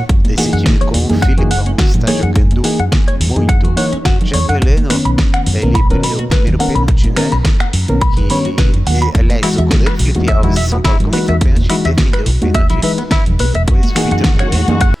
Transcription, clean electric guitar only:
0.38 F#4
0.53 F#5
0.81 C#5
1.22 F#5
1.38 F#4
1.51 F#5
1.66 C#4
1.79 F#4
2.08 C#5
2.23 F#5
2.64 F#4
2.80 F#5
3.08 C#5
3.49 F#5
3.64 F#4
3.77 F#5
3.92 C#4
4.06 F#4
4.34 C#5
4.49 F#5
4.90 B4
5.05 B5
5.34 F#5
5.75 B5
5.91 B4
6.04 B5
6.19 F#4
6.32 B4
6.60 F#5
6.75 B5
7.17 B4
7.32 B5
7.61 F#5
8.02 B5
8.17 B4
8.30 B5
8.46 F#4
8.59 B4
8.87 F#5
9.02 B5
9.43 E4
9.58 E5
9.87 B4
10.28 E5
10.44 E4
10.57 E5
10.72 B3
10.85 E4
11.13 B4
11.29 E5
11.70 E4
11.85 E5
12.13 B4
12.55 E5
12.70 E4
12.83 E5
12.98 B3
13.12 E4
13.40 B4
13.55 E5
13.96 F#4
14.12 F#5
14.40 C#5
14.81 F#5

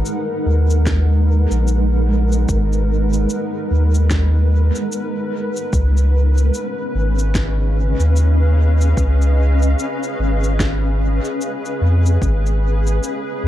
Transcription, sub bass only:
0.46 D#2
1.51 A#1
2.49 G#1
3.71 D#2
5.73 C#2
6.95 G#1
8.00 D#2
8.97 C#2
10.19 G#1
11.81 F2
12.22 G#1
13.44 D#2

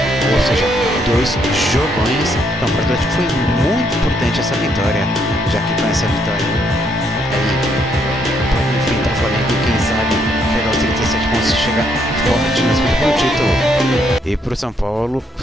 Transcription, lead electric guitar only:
Already playing: E4 E5
0.39 D5
0.52 B3 B4
12.26 C4 C5
12.86 E4 E5
13.02 D4 D5
13.16 F4 F5
13.31 E4 E5
13.61 D4 D5
13.78 C4 C5
13.92 B3 B4

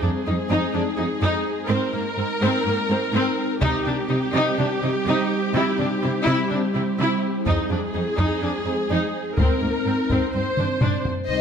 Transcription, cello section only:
0.03 F2
0.27 F2
0.50 F2
0.74 F2
0.98 F2
1.21 F2
1.68 G#2
1.93 G#2
2.17 G#2
2.41 G#2
2.65 G#2
2.89 G#2
3.12 G#2
3.62 C3
3.86 C3
4.10 C3
4.34 C3
4.58 C3
4.82 C3
5.06 C3
5.54 C3
5.78 C3
6.03 C3
6.26 C3
6.51 C3
6.74 C3
6.98 C3
7.46 F2
7.70 F2
7.94 F2
8.18 F2
8.42 F2
8.66 F2
8.90 F2
9.38 G#2
9.62 G#2
9.86 G#2
10.10 G#2
10.34 G2
10.58 G2
10.82 G2
11.29 C3

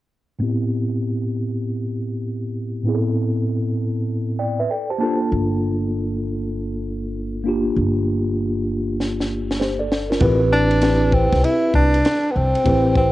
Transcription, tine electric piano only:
0.39 A2 B3 C4 E4
0.43 G4
2.83 A2 B3 C4 E4
2.88 G#4
2.95 A4
4.39 D5 G5
4.60 B4 E5
4.70 A4 D5 G5
4.90 G4 C5 A5
4.98 A#3 D4 F4 A5
5.03 A4
7.44 A#3 D4 F4
7.48 G4
9.60 G4 C5
9.79 A4 D5
10.10 F4 A#4
10.20 C4 E4 G4 B4
10.81 C4 E4 G4 B4
12.64 C4 E4 G4 B4

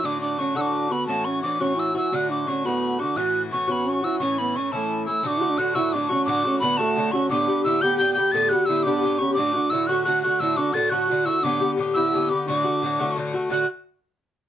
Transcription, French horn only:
0.04 D4
0.21 D4
0.40 C#4
0.57 D4
0.91 B3
1.08 A3
1.26 C#4
1.44 D4
1.61 C#4
1.76 E4
1.94 E4
2.13 F#4
2.30 D4
2.48 C#4
2.65 B3
3.00 D4
3.17 F#4
3.69 B3
3.87 C#4
4.04 E4
4.21 C#4
4.40 B3
4.58 C#4
4.74 A3
5.09 A3
5.25 D4
5.38 E4
5.50 D4
5.61 F#4
5.76 E4
5.94 D4
6.11 C#4
6.29 D4
6.46 C#4
6.62 B3
6.80 A3
7.14 C#4
7.31 D4
7.67 E4
7.83 G4
8.00 G4
8.18 G4
8.35 A4
8.52 F#4
8.69 E4
8.87 D4
9.21 C#4
9.38 D4
9.55 D4
9.72 E4
9.89 F#4
10.06 F#4
10.25 F#4
10.43 E4
10.58 D4
10.75 A4
10.92 F#4
11.10 F#4
11.26 E4
11.42 D4
11.95 E4
12.47 D4
13.50 F#4

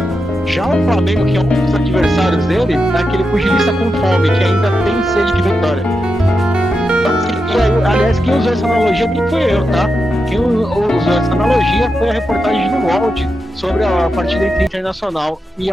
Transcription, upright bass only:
Already playing: F2
0.64 F2
1.16 C2
2.02 F2
2.54 A#1
3.41 F2
3.93 G2
4.80 D2
5.33 F#2
6.19 F#2
6.71 F2
7.58 C2
8.10 F2
8.97 F2
9.50 C2
10.37 F2
10.72 C2
10.89 A#1
11.76 C#2
12.29 D#2
13.16 D2
13.69 C#2
14.56 C#2

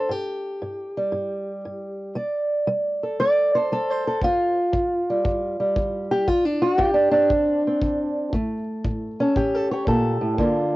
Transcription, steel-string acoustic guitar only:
Already playing: A4 C5
0.09 G2 G4
0.62 G2
0.97 G3
1.12 G2
1.65 G2
2.15 G3 D5
2.67 G3
3.03 A4
3.20 G3 D5
3.55 A4 C5
3.72 G3 A4
3.90 C5
4.07 A4
4.22 G2 F4
4.73 G2
5.10 G3
5.24 G2
5.60 G3
5.76 G2
6.11 G4
6.27 D2 F4
6.45 D4
6.62 F#4
6.78 D2 F4
6.86 G4
6.94 D4
7.11 C4 D4
7.30 D2
7.67 C4
7.82 D2
8.33 A2 A3
8.85 A2
9.20 C#4 A4
9.36 A2 G4
9.55 A4
9.71 G4 C#5
9.88 A#2 A4
10.21 A2
10.38 G2 D3 A#3 F4

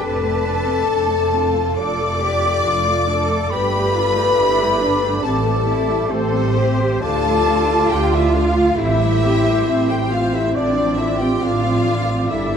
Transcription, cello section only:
Already playing: B4
0.86 A4
1.32 F4
1.78 A4
2.22 G4
2.65 F4
3.09 A4
3.51 G4
3.95 F4
4.38 E4
4.81 D4
5.24 C4
5.66 E4
6.10 A4
6.57 G4
7.03 F4
8.78 E4
9.22 G4
9.67 C4
12.30 E4

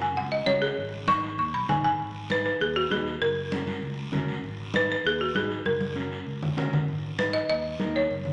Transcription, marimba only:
0.02 G#5
0.17 F#5
0.32 D#5
0.46 C#5
0.62 G#4
1.08 C#6
1.39 C#6
1.54 B5
1.69 G#5
1.84 G#5
2.32 B4
2.46 B4
2.61 G#4
2.76 F#4
2.92 G#4
3.22 A#4
4.76 B4
4.92 B4
5.07 G#4
5.21 F#4
5.36 G#4
5.66 A#4
7.19 B4
7.33 D#5
7.50 D#5
7.96 C#5

